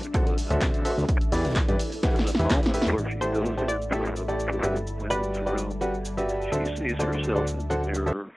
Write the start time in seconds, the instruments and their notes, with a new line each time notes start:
Already playing: ambient pad D4 A4 E5
0.03 closed hi-hat, shaker
0.14 upright piano D3 F#4 A4 C5 F#5, kick, closed hi-hat, shaker
0.27 snare, closed hi-hat, shaker
0.38 snare, closed hi-hat, open hi-hat, shaker
0.50 analog synth bass D2, upright piano D3 F#4 A4 C5 E5, closed hi-hat, shaker
0.61 analog synth bass C2, kick, snare, clap, closed hi-hat, shaker
0.74 closed hi-hat, shaker
0.84 upright piano F#4 A4 C5 E5, closed hi-hat, open hi-hat, shaker
0.97 analog synth bass D2, snare, shaker
1.08 ambient pad E4, kick, closed hi-hat, shaker
1.21 closed hi-hat, shaker
1.32 analog synth bass E2, upright piano E3 E4 G4 B4 D5, snare, closed hi-hat, open hi-hat, shaker
1.39 snare, closed hi-hat
1.45 analog synth bass B1, ambient pad D5, snare, closed hi-hat, shaker
1.50 snare, closed hi-hat
1.56 kick, snare, clap, closed hi-hat, shaker
1.68 analog synth bass G2, upright piano E3 E4 G4 B4 D5, snare, closed hi-hat, shaker
1.79 closed hi-hat, open hi-hat, shaker
1.92 ambient pad F#5, open hi-hat, shaker
2.02 upright piano E3 E4 G4 B4 F#5, kick, snare, closed hi-hat, shaker
2.09 snare, closed hi-hat
2.15 snare, closed hi-hat, shaker
2.19 snare
2.21 snare, closed hi-hat
2.27 snare, closed hi-hat, open hi-hat, shaker
2.35 snare
2.39 analog synth bass E2, upright piano E3 E4 G4 B4 E5, snare, closed hi-hat, shaker
2.50 analog synth bass D2, kick, snare, clap, closed hi-hat, shaker
2.63 snare, closed hi-hat, shaker
2.66 snare
2.74 upright piano A3 E4 G4 B4 E5, snare, open hi-hat, shaker
2.82 snare
2.87 analog synth bass E2, closed hi-hat, shaker
2.97 analog synth bass A1, ambient pad A4, shaker
3.11 ambient pad E5, shaker
3.21 upright piano A3 E4 G4 A4 C5, synth pluck C5, shaker
3.33 ambient pad B5, shaker
3.46 shaker
3.57 upright piano A3 E4 G4 A4 C5, shaker
3.68 synth pluck D5, shaker
3.82 shaker
3.92 upright piano A3 E4 G4 A4 E5, shaker
4.05 shaker
4.16 shaker
4.28 upright piano A3 E4 G4 A4 D5, shaker
4.40 shaker
4.53 shaker
4.63 analog synth bass G1, upright piano G3 F#4 G4 B4 E5, ambient pad G3, shaker
4.76 shaker
4.84 ambient pad D5, shaker
4.95 ambient pad A5
5.00 shaker
5.10 upright piano G3 F#4 G4 B4 D5, synth pluck B4, shaker
5.24 shaker
5.34 shaker
5.46 upright piano G3 F#4 G4 B4 D5, shaker
5.58 shaker
5.71 shaker
5.81 upright piano G3 F#4 G4 B4 F#5, shaker
5.94 shaker
6.05 shaker
6.17 upright piano G3 F#4 G4 B4 E5, shaker
6.29 shaker
6.42 shaker
6.52 analog synth bass D2, upright piano D3 F#4 A4 C5 E5, ambient pad D4, shaker
6.59 ambient pad A4
6.65 shaker
6.76 ambient pad E5, shaker
6.89 shaker
6.99 upright piano D3 F#4 A4 C5 D5, shaker
7.13 shaker
7.24 shaker
7.35 upright piano D3 F#4 A4 C5 D5, shaker
7.47 shaker
7.60 shaker
7.70 upright piano D3 F#4 A4 C5 F#5, shaker
7.83 shaker
7.94 shaker
8.06 upright piano D3 F#4 A4 C5 E5, shaker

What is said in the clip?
her to a nightclub and there's a moment where she goes into the to the women's room and she sees herself in the mirror